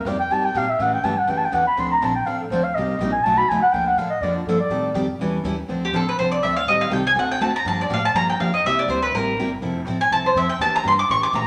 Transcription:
0.05 upright bass F2, steel-string acoustic guitar C3 G3 A#3 D#4 G4, clarinet D5
0.19 clarinet G5
0.29 upright bass G2, steel-string acoustic guitar C3 G3 A#3 D#4 G4, clarinet A5
0.45 clarinet G5
0.54 upright bass A#2, steel-string acoustic guitar C3 G3 A#3 D#4 G4, clarinet F5
0.69 clarinet E5
0.79 upright bass A2, steel-string acoustic guitar C#3 E3 A3 C#4 G4, clarinet F#5
0.94 clarinet G5
1.03 upright bass G2, steel-string acoustic guitar C#3 E3 A3 C#4 G4, clarinet A5
1.18 clarinet F#5
1.27 upright bass F#2, steel-string acoustic guitar C#3 E3 A3 C#4 G4, clarinet G5
1.38 clarinet A5
1.45 clarinet G5
1.52 upright bass E2, steel-string acoustic guitar C#3 E3 A3 C#4 G4, clarinet F#5
1.67 clarinet B5
1.77 upright bass D2, steel-string acoustic guitar D3 F3 C4 D4 A4, clarinet C6
1.92 clarinet A#5
2.01 upright bass A#1, steel-string acoustic guitar D3 F3 C4 D4 A4, clarinet A5
2.15 clarinet G5
2.25 upright bass A1, steel-string acoustic guitar D3 F3 C4 D4 A4, clarinet F5
2.40 clarinet A4
2.50 upright bass D2, steel-string acoustic guitar D3 F3 C4 D4 A4, clarinet C5
2.64 clarinet F5
2.75 upright bass C2, steel-string acoustic guitar C3 G3 A#3 D#4 G4, clarinet D#5
2.99 upright bass A#1, steel-string acoustic guitar C3 G3 A#3 D#4 G4
3.12 clarinet G#5
3.24 upright bass B1, steel-string acoustic guitar B2 F#3 A3 D#4 F#4, clarinet A5
3.37 clarinet B5
3.48 upright bass C#2, steel-string acoustic guitar B2 F#3 A3 D#4 F#4, clarinet G#5
3.62 clarinet F#5, muted upright bass stroke
3.72 upright bass D2, steel-string acoustic guitar D3 F3 A#3 D4 A4, clarinet G5
3.87 clarinet F#5
3.96 upright bass A2, steel-string acoustic guitar D3 F3 A#3 D4 A4, clarinet F5
4.10 clarinet D#5
4.21 upright bass F2, steel-string acoustic guitar D3 F3 A#3 D4 A4, clarinet D5
4.36 clarinet F4
4.45 upright bass G2, steel-string acoustic guitar D3 F3 A#3 D4 A4, clarinet A4
4.60 clarinet D5
4.69 upright bass A2, steel-string acoustic guitar D#3 G3 C4 G4 A4
4.94 upright bass F2, steel-string acoustic guitar D#3 G3 C4 G4 A4
5.19 upright bass E2, steel-string acoustic guitar E3 G3 C#4 E4 A4
5.43 upright bass D#2, steel-string acoustic guitar E3 G3 C#4 E4 A4
5.68 upright bass D2, steel-string acoustic guitar D3 F3 C4 D4 A4
5.85 mandolin G4
5.92 upright bass A1, steel-string acoustic guitar D3 F3 C4 D4 A4, mandolin A4
6.09 mandolin B4
6.17 upright bass C2, steel-string acoustic guitar D3 F3 C4 D4 A4, mandolin C5
6.32 mandolin D5
6.42 upright bass D2, steel-string acoustic guitar D3 F3 C4 D4 A4, mandolin E5
6.56 mandolin F5
6.66 upright bass A1, steel-string acoustic guitar D#3 G3 C4 G4 A4, mandolin D#5
6.81 mandolin F5
6.90 upright bass C2, steel-string acoustic guitar D#3 G3 C4 G4 A4, mandolin G5
7.07 mandolin G#5
7.15 upright bass D2, steel-string acoustic guitar D3 A3 C4 F#4 A4
7.19 mandolin F#5
7.31 mandolin G5
7.40 upright bass D#2, steel-string acoustic guitar D3 A3 C4 F#4 A4, mandolin A5
7.56 mandolin A#5
7.65 upright bass G2, steel-string acoustic guitar D3 F3 A#3 D4 G4, mandolin A5
7.81 mandolin D5
7.90 upright bass A2, steel-string acoustic guitar D3 F3 A#3 D4 G4, mandolin F5
8.05 mandolin A5
8.13 upright bass G2, steel-string acoustic guitar D3 F3 A#3 D4 G4, mandolin A#5
8.30 mandolin G5
8.39 upright bass F2, steel-string acoustic guitar D3 F3 A#3 D4 G4, mandolin F5
8.54 mandolin D#5
8.64 upright bass C2, steel-string acoustic guitar C3 G3 A#3 E4 G4, mandolin E5
8.79 mandolin D5
8.88 upright bass D2, steel-string acoustic guitar C3 G3 A#3 E4 G4, mandolin C5
9.02 mandolin B4
9.12 upright bass A1, steel-string acoustic guitar C3 G3 A#3 E4, mandolin A#4
9.16 steel-string acoustic guitar G4
9.37 upright bass G1, steel-string acoustic guitar C3 G3 A#3 E4 G4
9.61 upright bass F1, steel-string acoustic guitar F3 C4 E4 A4
9.85 upright bass A1, steel-string acoustic guitar F3 C4 E4 A4
10.01 mandolin G#5
10.10 upright bass C2, steel-string acoustic guitar F3 C4 E4 A4, mandolin A5
10.26 mandolin C5
10.34 upright bass F2, steel-string acoustic guitar F3 C4 E4 A4, mandolin E5
10.49 mandolin G5
10.58 upright bass E2, steel-string acoustic guitar E3 A#3 D4 G4, mandolin A5
10.72 mandolin A#5, muted upright bass stroke
10.83 upright bass G2, steel-string acoustic guitar E3 A#3 D4 G4
10.88 mandolin C6
10.99 mandolin D6
11.09 upright bass A2, steel-string acoustic guitar C#3 E3 A3 C#4 G4, mandolin C#6
11.23 mandolin D6
11.33 upright bass A#2, steel-string acoustic guitar C#3 E3 A3 C#4 G4, mandolin A#5

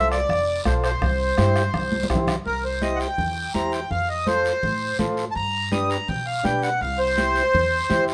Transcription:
Already playing: upright bass C2, transistor combo organ F4 A4 C5
0.12 accordion D5, bombo rim, short guiro
0.29 upright bass F1, bombo rim, high conga, low conga, long guiro
0.65 upright bass B1, transistor combo organ F4 A4 C5, accordion C5, bombo low, bombo rim, high conga, short guiro
0.84 accordion C5, bombo rim, short guiro
1.02 upright bass C2, bombo low, bombo rim, high conga, low conga, long guiro
1.38 upright bass G2, transistor combo organ E4 G4 C5, bombo rim, high conga, short guiro
1.56 bombo rim, short guiro
1.74 upright bass C2, bombo rim, high conga, low conga, long guiro
1.92 high conga
2.03 high conga
2.10 upright bass C2, transistor combo organ E4 G4 C5, bombo low, bombo rim, short guiro
2.15 low conga
2.27 bombo rim, low conga, short guiro
2.45 upright bass C2, accordion A#4, high conga, long guiro
2.64 accordion C5
2.82 transistor combo organ E4 G4 C5, accordion D#5, high conga, short guiro
2.96 accordion F#5
3.00 accordion G5, short guiro
3.18 upright bass E2, high conga, low conga, long guiro
3.54 upright bass E2, transistor combo organ E4 G4 C5, accordion A#5, high conga, short guiro
3.72 accordion G5, short guiro
3.91 upright bass F2, accordion F5, high conga, low conga, long guiro
4.09 accordion D#5
4.27 transistor combo organ F4 A4 C5, accordion C5, high conga, short guiro
4.45 short guiro
4.63 upright bass A2, high conga, low conga, long guiro
4.99 upright bass A2, transistor combo organ F4 A4 C5, high conga, low conga, short guiro
5.17 short guiro
5.31 accordion A5
5.35 upright bass G2, accordion A#5, high conga, long guiro
5.72 transistor combo organ D4 G4 B4, accordion D#6, high conga, short guiro
5.90 accordion A#5, short guiro
6.08 upright bass B2, accordion G5, high conga, low conga, long guiro
6.26 accordion F5
6.43 upright bass B2, transistor combo organ D4 G4 B4, accordion G5, high conga, short guiro
6.63 accordion F#5, short guiro
6.81 upright bass C2, accordion F5, high conga, long guiro
6.99 accordion C5
7.17 transistor combo organ E4 G4 C5, high conga, short guiro
7.36 short guiro
7.53 upright bass E2, high conga, low conga, long guiro
7.89 upright bass E2, transistor combo organ E4 G4 C5, high conga, low conga, short guiro
8.08 short guiro

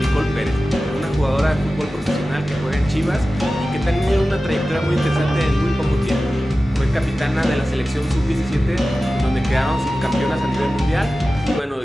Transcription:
Already playing: lead electric guitar G4
0.04 fingered electric bass G1, kick, ride
0.46 fingered electric bass G1, kick, ride
0.71 fingered electric bass G1, snare, ride
0.95 snare
1.13 kick, ride
1.39 fingered electric bass G1, kick, ride
1.80 fingered electric bass G1, ride
2.05 fingered electric bass G1, snare, ride
2.48 snare, ride
2.73 fingered electric bass G1, kick, ride
3.14 fingered electric bass G1, kick, ride
3.40 fingered electric bass G1, lead electric guitar A#5, snare, ride
3.63 lead electric guitar G5
3.82 kick, ride
3.86 lead electric guitar F5
4.07 fingered electric bass G1, lead electric guitar D5, kick, snare
4.30 lead electric guitar C5
4.48 fingered electric bass G1, snare
4.53 lead electric guitar C5
4.73 fingered electric bass D2, lead electric guitar A#4, mid tom
4.96 lead electric guitar G4, snare
5.15 lead electric guitar G4, floor tom
5.28 floor tom
5.41 fingered electric bass C2, kick, ride
5.83 fingered electric bass C2, kick, ride
6.07 fingered electric bass C2, snare, ride
6.31 snare
6.50 kick, ride
6.76 fingered electric bass C2, kick, ride
7.18 fingered electric bass C2, ride
7.43 fingered electric bass C2, snare, ride
7.86 ride
8.10 fingered electric bass C2, kick, ride
8.52 fingered electric bass C2, kick, ride
8.77 fingered electric bass C2, lead electric guitar D5, snare, ride
9.00 lead electric guitar F5, snare
9.20 kick, ride
9.24 lead electric guitar G5
9.44 fingered electric bass C2, lead electric guitar A#5, kick, ride
9.87 fingered electric bass C2, ride
10.12 fingered electric bass C2, snare, ride
10.54 snare, ride
10.78 fingered electric bass G1, lead electric guitar G5, kick, ride
11.04 lead electric guitar F5
11.20 fingered electric bass G1, kick, ride
11.27 lead electric guitar G5
11.46 fingered electric bass G1, lead electric guitar G5, snare, ride

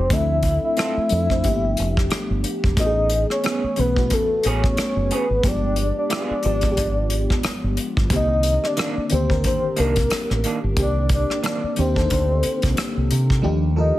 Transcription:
Already playing: fm electric piano F3 G#3 C4 D#4 G4, soft synth lead C5
0.10 fingered electric bass D2, fm electric piano F3 A3 C4 D4 A4, soft synth lead E5, kick, closed hi-hat
0.43 kick, closed hi-hat
0.64 soft synth lead E5
0.77 clean electric guitar C4 F4 A4, cross-stick, closed hi-hat
0.97 muted fingered electric bass stroke
1.09 fingered electric bass F2, fm electric piano F3 A3 C4 D4 A4, closed hi-hat
1.29 fm electric piano F3 A3 C4 D4 C5, kick, cross-stick
1.43 fingered electric bass G1, fm electric piano F3 A3 A#3 D4 G4, kick, closed hi-hat
1.51 fm electric piano B3
1.77 fingered electric bass F1, closed hi-hat
1.97 kick, cross-stick
2.10 muted fingered electric bass stroke, cross-stick, closed hi-hat
2.30 fingered electric bass G1
2.44 closed hi-hat
2.64 fingered electric bass E1, kick
2.77 fingered electric bass A1, fm electric piano E3 A3 B3 C#4 F#4, soft synth lead D#5, kick, closed hi-hat
2.86 fm electric piano G#4
3.10 closed hi-hat
3.30 soft synth lead C#5, cross-stick
3.44 clean electric guitar B3 C#4 G#4, cross-stick, closed hi-hat
3.64 muted fingered electric bass stroke
3.76 fingered electric bass B1, fm electric piano E3 A3 B3 C#4 B4, soft synth lead B4, closed hi-hat
3.96 fm electric piano E3 A3 B3 C#4 F#4, kick
4.10 soft synth lead A4, muted clean electric guitar stroke, kick, closed hi-hat
4.43 fingered electric bass A1, clean electric guitar B3 C#4 G#4, soft synth lead C#5, closed hi-hat
4.64 kick, cross-stick
4.77 cross-stick, closed hi-hat
4.96 fingered electric bass F#1
5.11 clean electric guitar B3 C#4 G#4, closed hi-hat
5.15 soft synth lead B4
5.30 fingered electric bass G#1
5.43 fingered electric bass G1, fm electric piano F3 G#3 B3 D4 G4, kick, closed hi-hat
5.47 soft synth lead D5
5.76 closed hi-hat
5.98 soft synth lead D5
6.10 clean electric guitar B3 F4 G#4, cross-stick, closed hi-hat
6.30 muted fingered electric bass stroke
6.43 fingered electric bass G#1, fm electric piano F3 G#3 B3 D4 G4, closed hi-hat
6.61 fm electric piano F3 G#3 B3 D4 F4, kick, cross-stick, closed hi-hat
6.72 fm electric piano G4
6.77 kick, closed hi-hat
7.10 closed hi-hat
7.30 kick, cross-stick
7.43 muted fingered electric bass stroke, cross-stick, closed hi-hat
7.64 fingered electric bass G1
7.77 closed hi-hat
7.97 fingered electric bass G1, kick
8.10 fingered electric bass C2, fm electric piano D3 D#3 A#3 C4 G4, kick, closed hi-hat
8.15 soft synth lead D#5
8.43 closed hi-hat
8.64 soft synth lead D5, cross-stick
8.77 clean electric guitar D#3 A#3 D4, cross-stick, closed hi-hat
8.97 muted fingered electric bass stroke
9.10 fingered electric bass D2, fm electric piano D#3 A#3 C4 D4 G4, closed hi-hat
9.14 soft synth lead C5
9.29 fm electric piano D#3 A#3 C4 D4 A#4, kick
9.44 soft synth lead C5, muted clean electric guitar stroke, kick, closed hi-hat
9.76 fingered electric bass C2, clean electric guitar D#3 A#3 D4, soft synth lead A#4, closed hi-hat
9.96 kick, closed hi-hat
10.10 muted fingered electric bass stroke, cross-stick, closed hi-hat
10.30 fingered electric bass A1, cross-stick
10.44 clean electric guitar D#3 A#3 D4, closed hi-hat
10.64 fingered electric bass G1
10.77 fingered electric bass C2, fm electric piano D#3 A#3 C4 D4 G4, kick, closed hi-hat
10.82 soft synth lead D5
11.09 kick, closed hi-hat
11.14 soft synth lead D5
11.30 cross-stick
11.43 clean electric guitar D#3 A#3 D4, soft synth lead D5, cross-stick, closed hi-hat
11.64 muted fingered electric bass stroke
11.76 fingered electric bass D#2, fm electric piano D#3 A#3 C4 D4 G4, soft synth lead C5, closed hi-hat
11.94 fm electric piano D3 A#3 C4 D4 A4, kick
12.01 fm electric piano D#4
12.10 fingered electric bass D2, kick, closed hi-hat
12.43 muted fingered electric bass stroke, closed hi-hat
12.62 fingered electric bass C2, kick, closed hi-hat
12.77 cross-stick, closed hi-hat
12.97 fingered electric bass C2
13.11 fingered electric bass C3, closed hi-hat
13.30 kick
13.42 fingered electric bass D#2, fm electric piano F3 A3 D4 D#4 G4
13.76 fm electric piano F3 D#4 F4 A4 A#4, soft synth lead D#5

